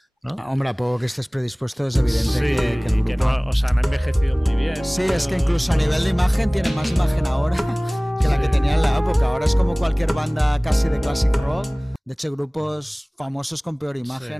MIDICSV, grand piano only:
0, 0, Header, 1, 2, 480
1, 0, Start_track
1, 0, Tempo, 625000
1, 1504, Time_signature, 4, 2, 24, 8
1, 9183, End_track
2, 0, Start_track
2, 0, Title_t, "Grand piano"
2, 0, Program_c, 0, 0
2, 1488, Note_on_c, 0, 53, 65
2, 1495, Note_on_c, 0, 62, 64
2, 1504, Note_on_c, 0, 63, 65
2, 1509, Note_on_c, 0, 70, 75
2, 1682, Note_off_c, 0, 53, 0
2, 1686, Note_off_c, 0, 62, 0
2, 1690, Note_off_c, 0, 63, 0
2, 1693, Note_off_c, 0, 70, 0
2, 1731, Note_on_c, 0, 53, 66
2, 1738, Note_on_c, 0, 62, 65
2, 1743, Note_on_c, 0, 63, 62
2, 1752, Note_on_c, 0, 67, 75
2, 2430, Note_off_c, 0, 53, 0
2, 2434, Note_off_c, 0, 62, 0
2, 2436, Note_off_c, 0, 63, 0
2, 2441, Note_off_c, 0, 67, 0
2, 2944, Note_on_c, 0, 75, 55
2, 2950, Note_on_c, 0, 72, 49
2, 3082, Note_off_c, 0, 72, 0
2, 3083, Note_off_c, 0, 75, 0
2, 3094, Note_on_c, 0, 72, 61
2, 3181, Note_off_c, 0, 72, 0
2, 3190, Note_on_c, 0, 70, 62
2, 3192, Note_on_c, 0, 67, 51
2, 3321, Note_off_c, 0, 67, 0
2, 3326, Note_off_c, 0, 70, 0
2, 3333, Note_on_c, 0, 67, 54
2, 3337, Note_on_c, 0, 63, 46
2, 3419, Note_on_c, 0, 55, 73
2, 3424, Note_on_c, 0, 61, 63
2, 3432, Note_on_c, 0, 65, 62
2, 3439, Note_on_c, 0, 70, 76
2, 3559, Note_off_c, 0, 67, 0
2, 3562, Note_off_c, 0, 63, 0
2, 3608, Note_off_c, 0, 55, 0
2, 3610, Note_off_c, 0, 61, 0
2, 3614, Note_off_c, 0, 65, 0
2, 3618, Note_off_c, 0, 70, 0
2, 3662, Note_on_c, 0, 55, 69
2, 3666, Note_on_c, 0, 61, 67
2, 3673, Note_on_c, 0, 65, 66
2, 3680, Note_on_c, 0, 73, 75
2, 4355, Note_off_c, 0, 55, 0
2, 4357, Note_off_c, 0, 61, 0
2, 4361, Note_off_c, 0, 65, 0
2, 4365, Note_off_c, 0, 73, 0
2, 4378, Note_on_c, 0, 56, 76
2, 4383, Note_on_c, 0, 60, 67
2, 4389, Note_on_c, 0, 64, 70
2, 4394, Note_on_c, 0, 70, 79
2, 4863, Note_on_c, 0, 72, 55
2, 4867, Note_on_c, 0, 68, 50
2, 4869, Note_off_c, 0, 70, 0
2, 5002, Note_off_c, 0, 72, 0
2, 5005, Note_off_c, 0, 68, 0
2, 5010, Note_on_c, 0, 76, 62
2, 5017, Note_on_c, 0, 72, 54
2, 5098, Note_off_c, 0, 72, 0
2, 5099, Note_off_c, 0, 76, 0
2, 5110, Note_on_c, 0, 72, 64
2, 5116, Note_on_c, 0, 68, 54
2, 5159, Note_off_c, 0, 56, 0
2, 5162, Note_off_c, 0, 60, 0
2, 5165, Note_off_c, 0, 64, 0
2, 5246, Note_off_c, 0, 72, 0
2, 5249, Note_off_c, 0, 68, 0
2, 5252, Note_on_c, 0, 70, 54
2, 5259, Note_on_c, 0, 67, 47
2, 5336, Note_on_c, 0, 53, 61
2, 5344, Note_off_c, 0, 70, 0
2, 5345, Note_on_c, 0, 74, 59
2, 5350, Note_on_c, 0, 63, 57
2, 5356, Note_on_c, 0, 70, 71
2, 5483, Note_off_c, 0, 67, 0
2, 6032, Note_off_c, 0, 53, 0
2, 6037, Note_off_c, 0, 74, 0
2, 6039, Note_off_c, 0, 63, 0
2, 6043, Note_off_c, 0, 70, 0
2, 6539, Note_on_c, 0, 53, 66
2, 6540, Note_on_c, 0, 62, 60
2, 6549, Note_on_c, 0, 63, 60
2, 6556, Note_on_c, 0, 79, 69
2, 7062, Note_off_c, 0, 53, 0
2, 7063, Note_off_c, 0, 62, 0
2, 7068, Note_off_c, 0, 63, 0
2, 7071, Note_off_c, 0, 79, 0
2, 7258, Note_on_c, 0, 55, 65
2, 7264, Note_on_c, 0, 61, 61
2, 7268, Note_on_c, 0, 65, 58
2, 7274, Note_on_c, 0, 70, 69
2, 7953, Note_off_c, 0, 55, 0
2, 7956, Note_off_c, 0, 61, 0
2, 7959, Note_off_c, 0, 65, 0
2, 7962, Note_off_c, 0, 70, 0
2, 8213, Note_on_c, 0, 56, 86
2, 8220, Note_on_c, 0, 60, 77
2, 8226, Note_on_c, 0, 64, 76
2, 8232, Note_on_c, 0, 70, 93
2, 8421, Note_off_c, 0, 56, 0
2, 8425, Note_off_c, 0, 60, 0
2, 8427, Note_off_c, 0, 64, 0
2, 8430, Note_off_c, 0, 70, 0
2, 8456, Note_on_c, 0, 56, 76
2, 8465, Note_on_c, 0, 60, 72
2, 8470, Note_on_c, 0, 64, 75
2, 8474, Note_on_c, 0, 70, 90
2, 8981, Note_off_c, 0, 56, 0
2, 8986, Note_off_c, 0, 60, 0
2, 8988, Note_off_c, 0, 64, 0
2, 8990, Note_off_c, 0, 70, 0
2, 9183, End_track
0, 0, End_of_file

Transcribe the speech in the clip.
¿no? Ah, Hombre, a poco que estés predispuesto es evidente Sí, que, que el grupo... no- o sea, han envejecido muy bien. Sí, es que incluso a nivel de imagen tienen más imagen ahora que la que tenía en la época. Ahora es como cualquier banda casi de classic rock. De hecho, grupos famosos con peor imagen.